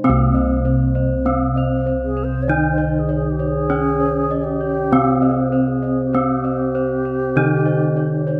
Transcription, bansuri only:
0, 0, Header, 1, 2, 480
1, 0, Start_track
1, 0, Tempo, 1218274
1, 17, Time_signature, 4, 2, 24, 8
1, 3308, End_track
2, 0, Start_track
2, 0, Title_t, "Bansuri"
2, 0, Program_c, 0, 73
2, 802, Note_on_c, 0, 68, 86
2, 883, Note_on_c, 0, 72, 98
2, 889, Note_off_c, 0, 68, 0
2, 956, Note_on_c, 0, 73, 90
2, 962, Note_off_c, 0, 72, 0
2, 1012, Note_on_c, 0, 75, 82
2, 1018, Note_off_c, 0, 73, 0
2, 1068, Note_off_c, 0, 75, 0
2, 1071, Note_on_c, 0, 72, 87
2, 1118, Note_off_c, 0, 72, 0
2, 1121, Note_on_c, 0, 72, 72
2, 1178, Note_on_c, 0, 68, 74
2, 1184, Note_off_c, 0, 72, 0
2, 1237, Note_off_c, 0, 68, 0
2, 1239, Note_on_c, 0, 68, 81
2, 1302, Note_on_c, 0, 67, 78
2, 1308, Note_off_c, 0, 68, 0
2, 1371, Note_on_c, 0, 68, 103
2, 1377, Note_off_c, 0, 67, 0
2, 1731, Note_off_c, 0, 68, 0
2, 1734, Note_on_c, 0, 68, 94
2, 1750, Note_on_c, 0, 67, 102
2, 1754, Note_off_c, 0, 68, 0
2, 2086, Note_on_c, 0, 68, 72
2, 2092, Note_off_c, 0, 67, 0
2, 2129, Note_on_c, 0, 72, 66
2, 2135, Note_off_c, 0, 68, 0
2, 2165, Note_on_c, 0, 68, 60
2, 2171, Note_off_c, 0, 72, 0
2, 2205, Note_on_c, 0, 72, 56
2, 2211, Note_off_c, 0, 68, 0
2, 2241, Note_on_c, 0, 68, 69
2, 2247, Note_off_c, 0, 72, 0
2, 2372, Note_off_c, 0, 68, 0
2, 2372, Note_on_c, 0, 68, 83
2, 2391, Note_on_c, 0, 67, 90
2, 2395, Note_off_c, 0, 68, 0
2, 3308, Note_off_c, 0, 67, 0
2, 3308, End_track
0, 0, End_of_file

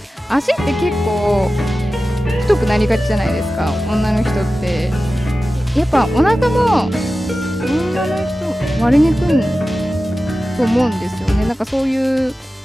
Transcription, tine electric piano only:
0, 0, Header, 1, 2, 480
1, 0, Start_track
1, 0, Tempo, 668896
1, 422, Time_signature, 4, 2, 24, 8
1, 8246, End_track
2, 0, Start_track
2, 0, Title_t, "Tine electric piano"
2, 0, Program_c, 0, 4
2, 416, Note_on_c, 0, 56, 60
2, 421, Note_on_c, 0, 62, 56
2, 424, Note_on_c, 0, 66, 67
2, 643, Note_off_c, 0, 56, 0
2, 645, Note_off_c, 0, 62, 0
2, 647, Note_off_c, 0, 66, 0
2, 654, Note_on_c, 0, 62, 58
2, 655, Note_on_c, 0, 56, 62
2, 659, Note_on_c, 0, 66, 69
2, 1106, Note_off_c, 0, 56, 0
2, 1106, Note_off_c, 0, 62, 0
2, 1108, Note_off_c, 0, 66, 0
2, 1140, Note_on_c, 0, 56, 76
2, 1142, Note_on_c, 0, 62, 69
2, 1149, Note_on_c, 0, 66, 84
2, 2036, Note_off_c, 0, 56, 0
2, 2037, Note_off_c, 0, 62, 0
2, 2041, Note_off_c, 0, 66, 0
2, 2335, Note_on_c, 0, 56, 62
2, 2336, Note_on_c, 0, 62, 56
2, 2340, Note_on_c, 0, 64, 69
2, 2562, Note_off_c, 0, 56, 0
2, 2563, Note_off_c, 0, 62, 0
2, 2564, Note_off_c, 0, 64, 0
2, 2579, Note_on_c, 0, 56, 65
2, 2583, Note_on_c, 0, 62, 60
2, 2586, Note_on_c, 0, 66, 72
2, 3028, Note_off_c, 0, 56, 0
2, 3030, Note_off_c, 0, 62, 0
2, 3031, Note_off_c, 0, 66, 0
2, 3058, Note_on_c, 0, 56, 78
2, 3062, Note_on_c, 0, 62, 72
2, 3064, Note_on_c, 0, 66, 83
2, 3955, Note_off_c, 0, 56, 0
2, 3957, Note_off_c, 0, 62, 0
2, 3958, Note_off_c, 0, 66, 0
2, 4252, Note_on_c, 0, 57, 61
2, 4256, Note_on_c, 0, 61, 60
2, 4261, Note_on_c, 0, 63, 70
2, 4480, Note_off_c, 0, 57, 0
2, 4482, Note_off_c, 0, 61, 0
2, 4484, Note_off_c, 0, 63, 0
2, 4495, Note_on_c, 0, 57, 67
2, 4501, Note_on_c, 0, 61, 61
2, 4503, Note_on_c, 0, 63, 73
2, 4945, Note_off_c, 0, 57, 0
2, 4949, Note_off_c, 0, 61, 0
2, 4950, Note_off_c, 0, 63, 0
2, 4972, Note_on_c, 0, 59, 75
2, 4978, Note_on_c, 0, 61, 75
2, 4983, Note_on_c, 0, 63, 83
2, 5872, Note_off_c, 0, 59, 0
2, 5875, Note_off_c, 0, 61, 0
2, 5878, Note_off_c, 0, 63, 0
2, 6173, Note_on_c, 0, 57, 60
2, 6178, Note_on_c, 0, 49, 57
2, 6182, Note_on_c, 0, 63, 72
2, 6401, Note_off_c, 0, 57, 0
2, 6403, Note_off_c, 0, 49, 0
2, 6405, Note_off_c, 0, 63, 0
2, 6410, Note_on_c, 0, 57, 65
2, 6414, Note_on_c, 0, 49, 61
2, 6416, Note_on_c, 0, 63, 71
2, 6863, Note_off_c, 0, 57, 0
2, 6865, Note_off_c, 0, 49, 0
2, 6866, Note_off_c, 0, 63, 0
2, 6895, Note_on_c, 0, 57, 66
2, 6902, Note_on_c, 0, 61, 58
2, 6904, Note_on_c, 0, 63, 72
2, 7619, Note_on_c, 0, 78, 62
2, 7738, Note_off_c, 0, 78, 0
2, 7752, Note_on_c, 0, 81, 59
2, 7794, Note_off_c, 0, 57, 0
2, 7798, Note_off_c, 0, 61, 0
2, 7799, Note_off_c, 0, 63, 0
2, 8079, Note_off_c, 0, 81, 0
2, 8093, Note_on_c, 0, 56, 76
2, 8099, Note_on_c, 0, 62, 68
2, 8105, Note_on_c, 0, 67, 83
2, 8246, Note_off_c, 0, 56, 0
2, 8246, Note_off_c, 0, 62, 0
2, 8246, Note_off_c, 0, 67, 0
2, 8246, End_track
0, 0, End_of_file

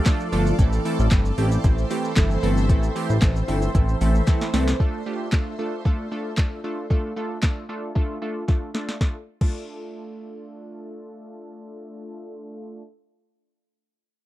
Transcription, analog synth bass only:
0, 0, Header, 1, 2, 480
1, 0, Start_track
1, 0, Key_signature, -1, "minor"
1, 0, Tempo, 526316
1, 536, Time_signature, 4, 2, 24, 8
1, 13003, End_track
2, 0, Start_track
2, 0, Title_t, "Analog synth bass"
2, 0, Program_c, 0, 38
2, 297, Note_on_c, 0, 31, 95
2, 480, Note_off_c, 0, 31, 0
2, 537, Note_on_c, 0, 33, 114
2, 720, Note_off_c, 0, 33, 0
2, 905, Note_on_c, 0, 33, 107
2, 991, Note_off_c, 0, 33, 0
2, 1018, Note_on_c, 0, 31, 101
2, 1201, Note_off_c, 0, 31, 0
2, 1257, Note_on_c, 0, 33, 93
2, 1440, Note_off_c, 0, 33, 0
2, 1500, Note_on_c, 0, 33, 92
2, 1682, Note_off_c, 0, 33, 0
2, 1979, Note_on_c, 0, 31, 87
2, 2161, Note_off_c, 0, 31, 0
2, 2216, Note_on_c, 0, 31, 99
2, 2458, Note_on_c, 0, 33, 116
2, 2472, Note_off_c, 0, 31, 0
2, 2641, Note_off_c, 0, 33, 0
2, 2824, Note_on_c, 0, 33, 100
2, 2910, Note_off_c, 0, 33, 0
2, 2938, Note_on_c, 0, 33, 106
2, 3121, Note_off_c, 0, 33, 0
2, 3176, Note_on_c, 0, 31, 95
2, 3359, Note_off_c, 0, 31, 0
2, 3419, Note_on_c, 0, 33, 102
2, 3601, Note_off_c, 0, 33, 0
2, 3656, Note_on_c, 0, 33, 96
2, 3839, Note_off_c, 0, 33, 0
2, 4137, Note_on_c, 0, 36, 102
2, 4320, Note_off_c, 0, 36, 0
2, 13003, End_track
0, 0, End_of_file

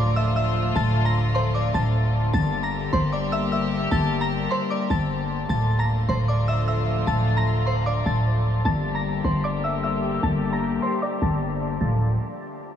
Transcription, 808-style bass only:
0, 0, Header, 1, 2, 480
1, 0, Start_track
1, 0, Key_signature, -1, "minor"
1, 0, Tempo, 394737
1, 921, Time_signature, 4, 2, 24, 8
1, 15516, End_track
2, 0, Start_track
2, 0, Title_t, "808-style bass"
2, 0, Program_c, 0, 38
2, 0, Note_on_c, 0, 26, 104
2, 872, Note_off_c, 0, 26, 0
2, 920, Note_on_c, 0, 26, 112
2, 2072, Note_off_c, 0, 26, 0
2, 2120, Note_on_c, 0, 26, 104
2, 2811, Note_off_c, 0, 26, 0
2, 2840, Note_on_c, 0, 31, 112
2, 3531, Note_off_c, 0, 31, 0
2, 3560, Note_on_c, 0, 31, 110
2, 4712, Note_off_c, 0, 31, 0
2, 4760, Note_on_c, 0, 31, 110
2, 5451, Note_off_c, 0, 31, 0
2, 5960, Note_on_c, 0, 31, 107
2, 6651, Note_off_c, 0, 31, 0
2, 6679, Note_on_c, 0, 26, 107
2, 7371, Note_off_c, 0, 26, 0
2, 7400, Note_on_c, 0, 26, 106
2, 8552, Note_off_c, 0, 26, 0
2, 8600, Note_on_c, 0, 26, 110
2, 9752, Note_off_c, 0, 26, 0
2, 9800, Note_on_c, 0, 26, 110
2, 10491, Note_off_c, 0, 26, 0
2, 10520, Note_on_c, 0, 31, 107
2, 11211, Note_off_c, 0, 31, 0
2, 11239, Note_on_c, 0, 31, 110
2, 12392, Note_off_c, 0, 31, 0
2, 12440, Note_on_c, 0, 31, 111
2, 13131, Note_off_c, 0, 31, 0
2, 13640, Note_on_c, 0, 31, 103
2, 14331, Note_off_c, 0, 31, 0
2, 14359, Note_on_c, 0, 26, 106
2, 14806, Note_off_c, 0, 26, 0
2, 15516, End_track
0, 0, End_of_file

